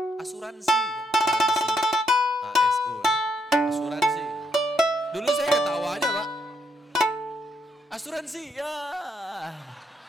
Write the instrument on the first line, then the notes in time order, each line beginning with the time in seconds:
pipa
Already playing: F#4
0.68 A4
1.14 A4
1.20 A4
1.27 A4
1.33 A4
1.40 A4
1.48 A4
1.56 A4
1.61 A4
1.68 A4
1.77 A4
1.83 A4
1.93 A4
2.08 B4
2.55 B4
3.04 A4
3.52 D3 D4
4.02 A4
4.54 D5
4.79 E5
5.27 D5
5.48 D3 D5
6.02 B4
6.95 B4
7.01 A4